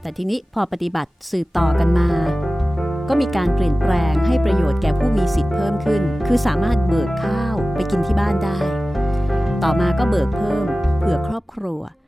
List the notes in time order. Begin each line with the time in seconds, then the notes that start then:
1.57 C2 E3 E4 E5
1.74 G3 G4 B4
2.08 G1 F3 F4 G4
2.26 D3 D4 D5
2.42 F3 F4 G4
2.59 D2
2.77 F3 F4 A4
3.12 D3 D4 D5
3.45 G1 F3 F4 G4
3.81 F3 F4 G4
3.96 C2
4.15 E3 E4 E5
4.31 E3 E4 E5
4.48 G3 G4 B4
4.82 G1 F3 F4 G4
5.00 D3 D4 D5
5.17 F3 F4 G4
5.34 D2
5.51 F3 F4 A4
5.86 D3 D4 D5
6.20 G1 F3 F4 G4
6.55 F3 F4 G4
6.71 C2
6.89 E3 E4 E5
7.06 E3 E4 E5
7.23 G3 G4 B4
7.57 G1 F3 F4 G4
7.75 D3 D4 D5
7.92 F3 F4 G4
8.09 D2
8.26 F3 F4 A4
8.60 D3 D4 D5
8.94 G1 F3 F4 G4
9.29 F3 F4 G4
9.46 C2
9.63 E3 E4 E5
9.81 E3 E4 E5
9.98 G3 G4 B4
10.32 G1 F3 F4 G4
10.50 D3 D4 D5
10.67 F3 F4 G4
10.84 D2
11.01 F3 F4 A4